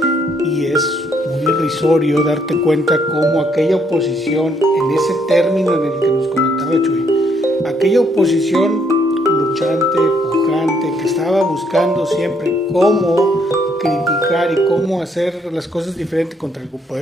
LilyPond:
\new Staff \with { instrumentName = "Music box" } { \time 3/4 \key c \mixolydian \tempo 4 = 85 << { f'''4 f'''4 e'''4 | d'''4 f'''4. r8 | r8 bes''16 c'''16 c'''4 d'''4 | e'''2~ e'''8 r8 |
c'''8 d'''8 e'''8. e'''16 c'''8 c'''8 | a''4 bes''8 c'''4 r8 | d'''8 b''8 d'''8. f'''16 g'''4 | } \\ { c'8 f'8 a'8 c''8 a'8 f'8 | d'8 f'8 bes'8 d''8 bes'8 f'8 | d'8 g'8 bes'8 d''8 bes'8 g'8 | c'8 e'8 g'8 c''8 g'8 e'8 |
c'8 e'8 g'8 c''8 g'8 e'8 | d'8 f'4 d''8 a'8 f'8 | f'8 g'8 b'8 f''8 b'8 g'8 | } >> }